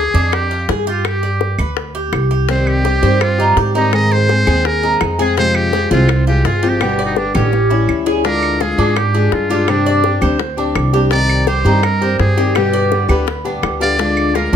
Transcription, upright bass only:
0.14 0.64 F2 medium
0.68 1.53 G2 medium
1.58 2.09 D2 medium
2.12 2.97 C2 medium
3.02 3.53 G2 loud
3.56 4.41 G#2 medium
4.47 4.97 D#2 loud
5.01 5.85 F2 medium
5.91 6.41 C2 loud
6.45 7.29 G1 medium
7.35 7.85 A1 loud
7.88 8.72 D2 medium
8.78 9.28 G#2 medium
9.32 10.16 G2 medium
10.22 10.72 D2 loud
10.75 11.59 C2 medium
11.64 12.15 G2 loud
12.19 13.03 G2 medium
13.08 13.59 D2 loud
13.62 14.47 D2 medium

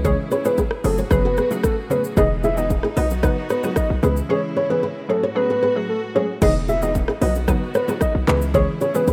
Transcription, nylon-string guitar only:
0.05 0.15 G#4 medium
0.05 0.14 C#5 medium
0.32 0.42 G#4 medium
0.32 0.41 B4 medium
0.45 0.55 A4 medium
0.45 0.54 C#5 medium
0.58 0.68 G#4 medium
0.58 0.68 B4 medium
0.85 0.95 A4 medium
0.85 0.94 C#5 medium
0.98 1.08 A4 medium
0.98 1.07 C#5 medium
1.25 1.34 F#4 medium
1.25 1.34 A4 medium
1.38 1.48 G#4 medium
1.38 1.47 B4 medium
1.91 2.01 A4 medium
1.91 2.00 C#5 medium
2.17 2.27 G#4 medium
2.17 2.27 B4 loud
2.44 2.54 E4 medium
2.44 2.53 G#4 medium
2.84 2.94 E4 medium
2.84 2.93 G#4 medium
2.97 3.07 F#4 medium
2.97 3.07 B4 medium
3.24 3.34 F#4 medium
3.24 3.33 B4 medium
3.50 3.60 A4 medium
3.50 3.60 C#5 medium
3.64 3.73 G#4 medium
3.64 3.73 B4 medium
4.03 4.13 G#4 medium
4.03 4.13 B4 medium
4.30 4.40 G#4 medium
4.30 4.39 C#5 medium
4.56 4.66 G#4 medium
4.56 4.66 B4 medium
4.70 4.80 A4 medium
4.70 4.79 C#5 medium
4.83 4.93 G#4 medium
4.83 4.92 B4 medium
5.10 5.20 A4 medium
5.10 5.19 C#5 medium
5.23 5.33 A4 medium
5.23 5.32 C#5 medium
5.50 5.59 F#4 medium
5.50 5.59 A4 medium
5.63 5.73 G#4 medium
5.63 5.72 B4 medium
6.16 6.26 A4 medium
6.16 6.25 C#5 medium
6.42 6.52 G#4 medium
6.42 6.52 B4 medium
6.69 6.79 E4 medium
6.69 6.78 G#4 medium
7.09 7.18 E4 medium
7.09 7.18 G#4 medium
7.22 7.32 F#4 medium
7.22 7.31 B4 medium
7.48 7.58 F#4 medium
7.48 7.58 B4 medium
7.75 7.85 A4 medium
7.75 7.84 C#5 medium
7.89 7.98 G#4 medium
7.89 7.98 B4 medium
8.28 8.38 G#4 medium
8.28 8.38 B4 medium
8.55 8.65 G#4 medium
8.55 8.64 C#5 medium
8.81 8.91 G#4 medium
8.81 8.91 B4 medium
8.95 9.04 A4 medium
8.95 9.04 C#5 medium
9.08 9.12 G#4 medium
9.08 9.12 B4 medium

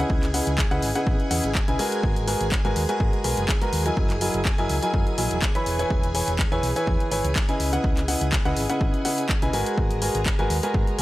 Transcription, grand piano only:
0.00 0.25 C#3 medium
0.00 0.25 E4 medium
0.00 0.25 B4 medium
0.00 0.25 D#5 medium
0.00 0.25 F#5 medium
0.34 0.51 C#3 medium
0.34 0.51 E4 medium
0.34 0.51 B4 medium
0.34 0.51 D#5 medium
0.34 0.51 F#5 medium
0.71 0.87 C#3 medium
0.71 0.87 E4 medium
0.71 0.87 B4 medium
0.71 0.87 D#5 medium
0.71 0.87 F#5 loud
0.95 1.28 C#3 medium
0.95 1.28 E4 medium
0.95 1.28 B4 medium
0.95 1.28 D#5 medium
0.95 1.28 F#5 medium
1.31 1.48 C#3 medium
1.31 1.48 E4 medium
1.31 1.48 B4 medium
1.31 1.48 D#5 medium
1.31 1.48 F#5 medium
1.68 1.76 C#3 medium
1.68 1.76 E4 medium
1.68 1.77 B4 medium
1.68 1.77 D#5 medium
1.68 1.76 G#5 medium
1.79 2.25 G#3 medium
1.79 2.25 F#4 medium
1.79 2.25 A#4 medium
1.79 2.25 B4 medium
1.79 2.25 G#5 loud
2.27 2.45 G#3 medium
2.27 2.45 F#4 medium
2.27 2.45 A#4 medium
2.27 2.45 B4 medium
2.27 2.45 G#5 medium
2.65 2.81 G#3 medium
2.65 2.81 F#4 medium
2.65 2.81 A#4 medium
2.65 2.81 B4 medium
2.65 2.81 G#5 loud
2.89 3.22 G#3 medium
2.89 3.22 F#4 medium
2.89 3.22 A#4 medium
2.89 3.22 B4 medium
2.89 3.22 G#5 medium
3.24 3.42 G#3 medium
3.24 3.42 F#4 medium
3.24 3.42 A#4 medium
3.24 3.42 B4 medium
3.24 3.42 G#5 medium
3.62 3.83 G#3 medium
3.62 3.83 F#4 medium
3.62 3.83 A#4 medium
3.62 3.83 B4 medium
3.62 3.83 A#5 medium
3.86 4.12 F#3 medium
3.86 4.12 E4 medium
3.86 4.12 A#4 medium
3.86 4.12 D#5 medium
3.86 4.12 G#5 medium
4.21 4.38 F#3 medium
4.21 4.38 E4 medium
4.21 4.38 A#4 medium
4.21 4.39 D#5 medium
4.21 4.38 G#5 medium
4.58 4.75 F#3 medium
4.58 4.75 E4 medium
4.58 4.75 A#4 medium
4.58 4.75 D#5 medium
4.58 4.75 G#5 loud
4.83 5.15 F#3 medium
4.83 5.15 E4 medium
4.83 5.15 A#4 medium
4.83 5.15 D#5 medium
4.83 5.15 G#5 medium
5.18 5.35 F#3 medium
5.18 5.35 E4 medium
5.18 5.35 A#4 medium
5.18 5.35 D#5 medium
5.18 5.35 G#5 medium
5.55 5.76 E3 medium
5.55 5.76 E4 medium
5.55 5.76 B4 medium
5.55 5.76 C#5 medium
5.55 5.76 B5 medium
5.79 6.06 E3 medium
5.79 6.06 E4 medium
5.79 6.06 B4 medium
5.79 6.06 C#5 medium
5.79 6.06 G#5 medium
6.15 6.32 E3 medium
6.15 6.32 E4 medium
6.15 6.32 B4 medium
6.15 6.32 C#5 medium
6.15 6.32 G#5 medium
6.52 6.68 E3 medium
6.52 6.68 E4 medium
6.52 6.68 B4 medium
6.52 6.68 C#5 medium
6.52 6.68 G#5 loud
6.76 7.09 E3 medium
6.76 7.09 E4 medium
6.76 7.09 B4 medium
6.76 7.09 C#5 medium
6.76 7.09 G#5 medium
7.11 7.29 E3 medium
7.11 7.29 E4 medium
7.11 7.29 B4 medium
7.11 7.29 C#5 medium
7.11 7.29 G#5 medium
7.49 7.70 C#3 medium
7.49 7.70 E4 medium
7.49 7.70 B4 medium
7.49 7.70 D#5 medium
7.49 7.70 G#5 medium
7.73 8.00 C#3 medium
7.73 8.00 E4 medium
7.73 8.00 B4 medium
7.73 8.00 D#5 medium
7.73 8.00 F#5 medium
8.08 8.26 C#3 medium
8.08 8.26 E4 medium
8.08 8.26 B4 medium
8.08 8.26 D#5 medium
8.08 8.26 F#5 medium
8.45 8.62 C#3 medium
8.45 8.62 E4 medium
8.45 8.62 B4 medium
8.45 8.62 D#5 medium
8.45 8.62 F#5 loud
8.70 9.02 C#3 medium
8.70 9.02 E4 medium
8.70 9.02 B4 medium
8.70 9.02 D#5 medium
8.70 9.02 F#5 medium
9.05 9.22 C#3 medium
9.05 9.22 E4 medium
9.05 9.22 B4 medium
9.05 9.22 D#5 medium
9.05 9.22 F#5 medium
9.42 9.51 C#3 medium
9.42 9.51 E4 medium
9.42 9.51 B4 medium
9.42 9.51 D#5 medium
9.42 9.51 G#5 medium
9.53 9.99 G#3 medium
9.53 9.99 F#4 medium
9.53 9.99 A#4 medium
9.53 9.99 B4 medium
9.53 9.99 G#5 loud
10.02 10.19 G#3 medium
10.02 10.19 F#4 medium
10.02 10.19 A#4 medium
10.02 10.19 B4 medium
10.02 10.19 G#5 medium
10.39 10.55 G#3 medium
10.39 10.55 F#4 medium
10.39 10.55 A#4 medium
10.39 10.55 B4 medium
10.39 10.55 G#5 loud
10.63 10.96 G#3 medium
10.63 10.96 F#4 medium
10.63 10.96 A#4 medium
10.63 10.96 B4 medium
10.63 10.96 G#5 medium

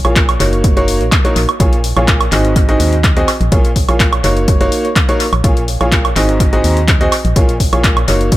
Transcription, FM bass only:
0.05 0.37 A#1 medium
0.40 1.02 F#1 loud
1.01 1.10 A#1 medium
1.36 1.47 A#1 medium
1.60 1.93 A#1 loud
1.97 2.29 A#1 medium
2.32 2.77 G#1 loud
2.80 3.25 D#2 medium
3.41 3.50 A#1 medium
3.52 3.85 A#1 loud
3.89 4.21 A#1 medium
4.24 4.69 F#1 loud
5.33 5.42 A#1 medium
5.44 5.77 A#1 loud
5.81 6.13 A#1 medium
6.16 6.61 G#1 loud
6.64 7.09 D#2 medium
7.25 7.34 A#1 medium
7.36 7.69 A#1 loud
7.73 8.05 A#1 medium
8.08 8.37 F#1 loud

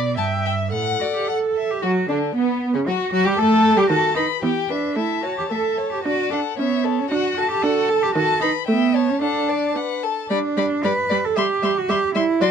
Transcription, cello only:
0.00 0.18 B2 soft
0.17 0.73 G2 soft
0.72 0.99 A2 soft
1.00 1.05 F#4 soft
1.15 1.29 G4 soft
1.27 1.72 A4 soft
1.70 1.83 G4 soft
1.82 2.08 F#4 soft
2.09 2.17 D4 soft
2.36 2.77 B3 medium
2.75 2.88 C#4 medium
2.87 3.12 F#4 medium
3.13 3.28 F#4 medium
3.27 3.40 G4 medium
3.39 3.80 A4 medium
3.78 3.89 G4 medium
3.90 4.15 F#4 medium
4.16 4.24 D#4 medium
4.43 4.51 B3 medium
4.69 4.97 D4 medium
4.96 5.23 E4 soft
5.23 5.37 F#4 soft
5.38 5.43 G4 soft
5.50 5.90 A4 medium
5.92 6.04 G4 soft
6.04 6.30 F#4 medium
6.31 6.39 D4 medium
6.57 7.01 B3 medium
6.99 7.10 C#4 medium
7.11 7.36 F#4 medium
7.37 7.50 F#4 medium
7.51 7.64 G4 medium
7.62 8.04 A4 medium
8.03 8.14 G4 medium
8.15 8.40 F#4 medium
8.41 8.49 D#4 medium
8.68 9.11 B3 medium
9.09 9.21 C#4 soft
9.22 9.75 D4 medium
10.30 10.85 D4 medium
10.84 11.26 B4 medium
11.25 11.38 A4 medium
11.37 11.79 G4 medium
11.78 11.91 F#4 medium
11.89 12.15 G4 medium
12.15 12.43 E4 medium
12.41 12.51 F#4 medium

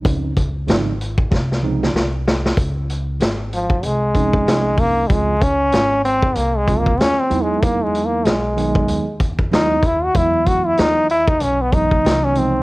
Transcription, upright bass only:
0.05 0.69 C#2 medium
0.68 1.28 G#1 medium
1.32 1.91 C2 loud
1.94 2.54 C2 medium
2.57 3.17 C#2 loud
3.20 3.80 G#1 medium
3.83 4.43 C2 medium
4.47 5.07 C2 medium
5.10 5.70 C#2 loud
5.73 6.33 G#1 loud
6.36 6.96 C2 loud
6.99 7.29 D#2 medium
7.31 8.22 E2 medium
8.25 8.85 B1 medium
8.88 9.49 D#2 medium
9.52 10.12 D#2 medium
10.15 10.75 E2 loud
10.78 11.38 D#2 medium
11.41 12.02 B1 medium
12.05 12.62 C2 loud

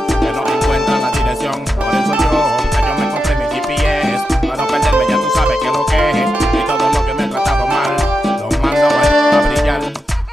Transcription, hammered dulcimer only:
0.00 1.45 G3 medium
0.00 0.95 D4 soft
0.00 1.12 G4 soft
0.00 1.29 A4 soft
0.41 2.46 A2 medium
0.61 1.96 F3 soft
0.78 2.13 A3 soft
0.95 2.30 C4 soft
1.12 2.48 F4 soft
1.77 3.86 G3 medium
4.55 6.67 A2 medium
5.97 8.04 F3 medium
7.34 9.42 G3 medium
8.72 9.88 D3 medium
8.90 9.88 A3 medium
9.07 9.88 D4 medium
9.26 9.88 F4 medium
9.44 9.88 A4 medium

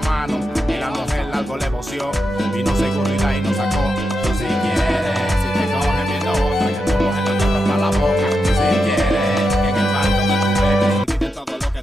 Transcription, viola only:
0.00 0.16 D4 soft
0.25 1.13 D4 soft
1.17 1.25 E4 medium
1.46 2.06 F#4 soft
2.07 2.63 B4 medium
2.68 3.28 G4 medium
3.27 4.44 C5 medium
4.45 5.63 B4 medium
5.62 5.91 A4 medium
5.92 6.00 B4 medium
6.21 6.79 A4 medium
6.79 7.40 B4 medium
7.39 8.00 G4 medium
7.98 8.56 A4 loud
8.57 9.72 D5 medium
9.74 10.03 B4 medium
10.03 10.11 C5 medium
10.32 10.64 B4 medium
10.62 10.91 D5 loud
10.90 11.04 C5 medium

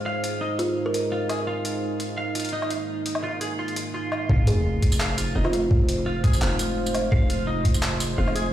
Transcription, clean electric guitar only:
0.06 0.22 F5 loud
0.24 0.40 F4 medium
0.41 0.58 D#4 medium
1.12 1.28 F4 medium
1.29 1.40 G#4 medium
1.47 2.16 F4 medium
2.18 2.34 F5 medium
2.35 2.51 F4 medium
2.53 2.70 D#4 medium
3.24 3.40 F4 medium
3.41 3.52 G#4 medium
3.59 3.75 F4 medium
3.94 4.11 F4 medium
4.12 4.28 F4 medium
4.30 4.99 F4 medium
5.00 5.16 F5 loud
5.18 5.34 F4 medium
5.35 5.52 D#4 medium
6.06 6.22 F4 medium
6.24 6.34 G#4 medium
6.41 7.10 F4 medium
7.12 7.28 F5 loud
7.30 7.46 F4 medium
7.47 7.64 D#4 loud
8.18 8.34 F4 medium
8.36 8.46 G#4 medium

